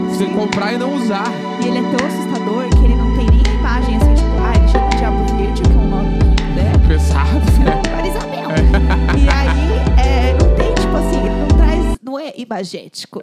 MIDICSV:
0, 0, Header, 1, 6, 480
1, 0, Start_track
1, 0, Tempo, 731707
1, 1783, Time_signature, 4, 2, 24, 8
1, 7837, End_track
2, 0, Start_track
2, 0, Title_t, "String section"
2, 0, Program_c, 0, 48
2, 0, Note_on_c, 0, 69, 76
2, 0, Note_on_c, 0, 74, 73
2, 0, Note_on_c, 0, 78, 69
2, 0, Note_on_c, 0, 83, 83
2, 1759, Note_off_c, 0, 78, 0
2, 1764, Note_off_c, 0, 74, 0
2, 1783, Note_on_c, 0, 71, 69
2, 1783, Note_on_c, 0, 79, 68
2, 3677, Note_off_c, 0, 83, 0
2, 3684, Note_off_c, 0, 71, 0
2, 3704, Note_on_c, 0, 74, 68
2, 3704, Note_on_c, 0, 81, 85
2, 5597, Note_off_c, 0, 69, 0
2, 5597, Note_off_c, 0, 79, 0
2, 5604, Note_off_c, 0, 74, 0
2, 5621, Note_on_c, 0, 71, 73
2, 5621, Note_on_c, 0, 76, 70
2, 5622, Note_on_c, 0, 79, 69
2, 7037, Note_off_c, 0, 81, 0
2, 7048, Note_off_c, 0, 71, 0
2, 7048, Note_off_c, 0, 76, 0
2, 7048, Note_off_c, 0, 79, 0
2, 7061, Note_on_c, 0, 78, 65
2, 7062, Note_on_c, 0, 67, 72
2, 7062, Note_on_c, 0, 76, 70
2, 7062, Note_on_c, 0, 82, 82
2, 7537, Note_off_c, 0, 78, 0
2, 7538, Note_off_c, 0, 67, 0
2, 7538, Note_off_c, 0, 82, 0
2, 7545, Note_on_c, 0, 79, 69
2, 7545, Note_on_c, 0, 83, 89
2, 7546, Note_on_c, 0, 69, 75
2, 7837, Note_off_c, 0, 69, 0
2, 7837, Note_off_c, 0, 76, 0
2, 7837, Note_off_c, 0, 79, 0
2, 7837, Note_off_c, 0, 83, 0
2, 7837, End_track
3, 0, Start_track
3, 0, Title_t, "Nylon-string guitar"
3, 0, Program_c, 1, 24
3, 2503, Note_on_c, 1, 60, 70
3, 2626, Note_off_c, 1, 60, 0
3, 2632, Note_on_c, 1, 62, 78
3, 2741, Note_off_c, 1, 62, 0
3, 2741, Note_on_c, 1, 64, 84
3, 2865, Note_off_c, 1, 64, 0
3, 2872, Note_on_c, 1, 66, 82
3, 2977, Note_off_c, 1, 66, 0
3, 2982, Note_on_c, 1, 64, 83
3, 3106, Note_off_c, 1, 64, 0
3, 3112, Note_on_c, 1, 67, 72
3, 3677, Note_off_c, 1, 67, 0
3, 5032, Note_on_c, 1, 67, 75
3, 5137, Note_off_c, 1, 67, 0
3, 5142, Note_on_c, 1, 64, 88
3, 5266, Note_off_c, 1, 64, 0
3, 5272, Note_on_c, 1, 62, 75
3, 5605, Note_off_c, 1, 62, 0
3, 6952, Note_on_c, 1, 64, 76
3, 7057, Note_off_c, 1, 64, 0
3, 7062, Note_on_c, 1, 66, 89
3, 7192, Note_off_c, 1, 66, 0
3, 7192, Note_on_c, 1, 64, 80
3, 7525, Note_off_c, 1, 64, 0
3, 7837, End_track
4, 0, Start_track
4, 0, Title_t, "Tine electric piano"
4, 0, Program_c, 2, 4
4, 0, Note_on_c, 2, 54, 76
4, 0, Note_on_c, 2, 57, 67
4, 0, Note_on_c, 2, 59, 62
4, 0, Note_on_c, 2, 62, 67
4, 0, Note_on_c, 2, 66, 84
4, 1, Control_c, 2, 64, 127
4, 1035, Note_off_c, 2, 54, 0
4, 1037, Note_off_c, 2, 57, 0
4, 1040, Note_off_c, 2, 59, 0
4, 1043, Note_off_c, 2, 62, 0
4, 1045, Note_off_c, 2, 66, 0
4, 1061, Note_on_c, 2, 54, 55
4, 1063, Note_on_c, 2, 57, 49
4, 1066, Note_on_c, 2, 59, 52
4, 1068, Note_on_c, 2, 62, 51
4, 1071, Note_on_c, 2, 66, 62
4, 1772, Note_off_c, 2, 57, 0
4, 1774, Note_on_c, 2, 52, 73
4, 1777, Note_off_c, 2, 59, 0
4, 1780, Note_on_c, 2, 57, 64
4, 1782, Note_off_c, 2, 54, 0
4, 1784, Note_on_c, 2, 59, 63
4, 1786, Note_off_c, 2, 62, 0
4, 1787, Note_off_c, 2, 66, 0
4, 1790, Note_on_c, 2, 60, 64
4, 1791, Control_c, 2, 64, 0
4, 1794, Note_on_c, 2, 67, 79
4, 1896, Control_c, 2, 64, 127
4, 3193, Note_off_c, 2, 52, 0
4, 3195, Note_off_c, 2, 57, 0
4, 3198, Note_off_c, 2, 59, 0
4, 3200, Note_off_c, 2, 60, 0
4, 3203, Note_off_c, 2, 67, 0
4, 3219, Note_on_c, 2, 52, 55
4, 3221, Note_on_c, 2, 57, 51
4, 3224, Note_on_c, 2, 59, 49
4, 3226, Note_on_c, 2, 60, 47
4, 3229, Note_on_c, 2, 64, 58
4, 3685, Note_off_c, 2, 52, 0
4, 3691, Note_off_c, 2, 57, 0
4, 3693, Note_on_c, 2, 52, 71
4, 3695, Note_off_c, 2, 60, 0
4, 3699, Note_on_c, 2, 57, 62
4, 3703, Note_off_c, 2, 59, 0
4, 3703, Note_on_c, 2, 60, 64
4, 3706, Note_off_c, 2, 64, 0
4, 3708, Note_on_c, 2, 62, 65
4, 3711, Control_c, 2, 64, 0
4, 3713, Note_on_c, 2, 67, 81
4, 3841, Control_c, 2, 64, 127
4, 5592, Note_off_c, 2, 52, 0
4, 5595, Note_off_c, 2, 57, 0
4, 5597, Note_off_c, 2, 60, 0
4, 5599, Note_off_c, 2, 62, 0
4, 5602, Note_off_c, 2, 67, 0
4, 5612, Note_on_c, 2, 52, 73
4, 5617, Note_on_c, 2, 59, 65
4, 5623, Note_on_c, 2, 60, 67
4, 5627, Note_on_c, 2, 62, 65
4, 5632, Note_on_c, 2, 67, 81
4, 5633, Control_c, 2, 64, 0
4, 5732, Control_c, 2, 64, 127
4, 6568, Note_off_c, 2, 67, 0
4, 6583, Note_on_c, 2, 71, 61
4, 6586, Note_on_c, 2, 66, 55
4, 6706, Note_off_c, 2, 71, 0
4, 6708, Note_off_c, 2, 66, 0
4, 6711, Note_on_c, 2, 72, 68
4, 6715, Note_on_c, 2, 67, 62
4, 6817, Note_off_c, 2, 72, 0
4, 6819, Note_off_c, 2, 67, 0
4, 6824, Note_on_c, 2, 74, 68
4, 6829, Note_on_c, 2, 69, 62
4, 6947, Note_off_c, 2, 74, 0
4, 6949, Note_off_c, 2, 69, 0
4, 6954, Note_on_c, 2, 76, 63
4, 6958, Note_on_c, 2, 71, 54
4, 7031, Note_off_c, 2, 52, 0
4, 7034, Note_off_c, 2, 59, 0
4, 7037, Note_off_c, 2, 60, 0
4, 7039, Note_off_c, 2, 62, 0
4, 7060, Note_on_c, 2, 54, 73
4, 7062, Note_on_c, 2, 57, 54
4, 7064, Note_on_c, 2, 61, 66
4, 7067, Note_on_c, 2, 64, 67
4, 7069, Note_on_c, 2, 67, 80
4, 7072, Control_c, 2, 64, 0
4, 7104, Note_on_c, 2, 58, 65
4, 7109, Note_off_c, 2, 57, 0
4, 7176, Control_c, 2, 64, 127
4, 7181, Note_off_c, 2, 76, 0
4, 7184, Note_off_c, 2, 71, 0
4, 7533, Note_on_c, 2, 57, 75
4, 7538, Note_on_c, 2, 59, 65
4, 7540, Note_off_c, 2, 64, 0
4, 7542, Note_off_c, 2, 54, 0
4, 7542, Note_on_c, 2, 62, 67
4, 7544, Note_off_c, 2, 61, 0
4, 7545, Note_off_c, 2, 67, 0
4, 7547, Note_on_c, 2, 64, 68
4, 7551, Control_c, 2, 64, 0
4, 7552, Note_on_c, 2, 67, 78
4, 7564, Note_off_c, 2, 58, 0
4, 7664, Control_c, 2, 64, 127
4, 7837, Note_off_c, 2, 57, 0
4, 7837, Note_off_c, 2, 59, 0
4, 7837, Note_off_c, 2, 62, 0
4, 7837, Note_off_c, 2, 64, 0
4, 7837, Note_off_c, 2, 67, 0
4, 7837, End_track
5, 0, Start_track
5, 0, Title_t, "808-style bass"
5, 0, Program_c, 3, 38
5, 1784, Note_on_c, 3, 33, 104
5, 2138, Note_off_c, 3, 33, 0
5, 2153, Note_on_c, 3, 33, 91
5, 2614, Note_off_c, 3, 33, 0
5, 2634, Note_on_c, 3, 33, 95
5, 2970, Note_off_c, 3, 33, 0
5, 2986, Note_on_c, 3, 33, 94
5, 3678, Note_off_c, 3, 33, 0
5, 3704, Note_on_c, 3, 26, 95
5, 3945, Note_on_c, 3, 30, 100
5, 3955, Note_off_c, 3, 26, 0
5, 4067, Note_off_c, 3, 30, 0
5, 4073, Note_on_c, 3, 26, 100
5, 4313, Note_on_c, 3, 42, 100
5, 4322, Note_off_c, 3, 26, 0
5, 4418, Note_off_c, 3, 42, 0
5, 4424, Note_on_c, 3, 38, 96
5, 4884, Note_off_c, 3, 38, 0
5, 4905, Note_on_c, 3, 26, 97
5, 5365, Note_off_c, 3, 26, 0
5, 5623, Note_on_c, 3, 36, 101
5, 5863, Note_on_c, 3, 35, 98
5, 5873, Note_off_c, 3, 36, 0
5, 5986, Note_off_c, 3, 35, 0
5, 5993, Note_on_c, 3, 36, 94
5, 6454, Note_off_c, 3, 36, 0
5, 6473, Note_on_c, 3, 36, 98
5, 6713, Note_on_c, 3, 38, 91
5, 6723, Note_off_c, 3, 36, 0
5, 6818, Note_off_c, 3, 38, 0
5, 6824, Note_on_c, 3, 30, 98
5, 7517, Note_off_c, 3, 30, 0
5, 7544, Note_on_c, 3, 31, 108
5, 7837, Note_off_c, 3, 31, 0
5, 7837, End_track
6, 0, Start_track
6, 0, Title_t, "Drums"
6, 344, Note_on_c, 9, 42, 61
6, 346, Note_on_c, 9, 26, 107
6, 410, Note_off_c, 9, 42, 0
6, 412, Note_off_c, 9, 26, 0
6, 823, Note_on_c, 9, 42, 61
6, 888, Note_off_c, 9, 42, 0
6, 1063, Note_on_c, 9, 42, 63
6, 1129, Note_off_c, 9, 42, 0
6, 1302, Note_on_c, 9, 42, 71
6, 1306, Note_on_c, 9, 26, 127
6, 1367, Note_off_c, 9, 42, 0
6, 1372, Note_off_c, 9, 26, 0
6, 1543, Note_on_c, 9, 42, 54
6, 1609, Note_off_c, 9, 42, 0
6, 1782, Note_on_c, 9, 42, 71
6, 1783, Note_on_c, 9, 36, 113
6, 1848, Note_off_c, 9, 42, 0
6, 1849, Note_off_c, 9, 36, 0
6, 2152, Note_on_c, 9, 36, 92
6, 2218, Note_off_c, 9, 36, 0
6, 2263, Note_on_c, 9, 42, 63
6, 2265, Note_on_c, 9, 26, 105
6, 2329, Note_off_c, 9, 42, 0
6, 2331, Note_off_c, 9, 26, 0
6, 2633, Note_on_c, 9, 36, 82
6, 2699, Note_off_c, 9, 36, 0
6, 2743, Note_on_c, 9, 42, 57
6, 2809, Note_off_c, 9, 42, 0
6, 2983, Note_on_c, 9, 42, 64
6, 2985, Note_on_c, 9, 36, 90
6, 3049, Note_off_c, 9, 42, 0
6, 3050, Note_off_c, 9, 36, 0
6, 3115, Note_on_c, 9, 37, 104
6, 3181, Note_off_c, 9, 37, 0
6, 3224, Note_on_c, 9, 42, 73
6, 3228, Note_on_c, 9, 26, 115
6, 3289, Note_off_c, 9, 42, 0
6, 3294, Note_off_c, 9, 26, 0
6, 3464, Note_on_c, 9, 42, 58
6, 3530, Note_off_c, 9, 42, 0
6, 3703, Note_on_c, 9, 36, 112
6, 3703, Note_on_c, 9, 42, 68
6, 3768, Note_off_c, 9, 42, 0
6, 3769, Note_off_c, 9, 36, 0
6, 4072, Note_on_c, 9, 36, 96
6, 4138, Note_off_c, 9, 36, 0
6, 4183, Note_on_c, 9, 42, 62
6, 4185, Note_on_c, 9, 26, 110
6, 4249, Note_off_c, 9, 42, 0
6, 4251, Note_off_c, 9, 26, 0
6, 4423, Note_on_c, 9, 36, 97
6, 4489, Note_off_c, 9, 36, 0
6, 4663, Note_on_c, 9, 42, 61
6, 4729, Note_off_c, 9, 42, 0
6, 4903, Note_on_c, 9, 42, 61
6, 4904, Note_on_c, 9, 36, 91
6, 4969, Note_off_c, 9, 42, 0
6, 4970, Note_off_c, 9, 36, 0
6, 5035, Note_on_c, 9, 37, 101
6, 5101, Note_off_c, 9, 37, 0
6, 5143, Note_on_c, 9, 42, 73
6, 5148, Note_on_c, 9, 26, 121
6, 5209, Note_off_c, 9, 42, 0
6, 5214, Note_off_c, 9, 26, 0
6, 5383, Note_on_c, 9, 42, 56
6, 5448, Note_off_c, 9, 42, 0
6, 5622, Note_on_c, 9, 42, 72
6, 5623, Note_on_c, 9, 36, 110
6, 5688, Note_off_c, 9, 36, 0
6, 5688, Note_off_c, 9, 42, 0
6, 5992, Note_on_c, 9, 36, 92
6, 6058, Note_off_c, 9, 36, 0
6, 6103, Note_on_c, 9, 42, 61
6, 6105, Note_on_c, 9, 26, 114
6, 6168, Note_off_c, 9, 42, 0
6, 6170, Note_off_c, 9, 26, 0
6, 6472, Note_on_c, 9, 36, 87
6, 6538, Note_off_c, 9, 36, 0
6, 6582, Note_on_c, 9, 42, 60
6, 6647, Note_off_c, 9, 42, 0
6, 6822, Note_on_c, 9, 42, 68
6, 6824, Note_on_c, 9, 36, 91
6, 6888, Note_off_c, 9, 42, 0
6, 6889, Note_off_c, 9, 36, 0
6, 6954, Note_on_c, 9, 37, 105
6, 7019, Note_off_c, 9, 37, 0
6, 7062, Note_on_c, 9, 42, 74
6, 7066, Note_on_c, 9, 26, 122
6, 7127, Note_off_c, 9, 42, 0
6, 7132, Note_off_c, 9, 26, 0
6, 7302, Note_on_c, 9, 42, 58
6, 7368, Note_off_c, 9, 42, 0
6, 7542, Note_on_c, 9, 42, 70
6, 7543, Note_on_c, 9, 36, 110
6, 7608, Note_off_c, 9, 36, 0
6, 7608, Note_off_c, 9, 42, 0
6, 7837, End_track
0, 0, End_of_file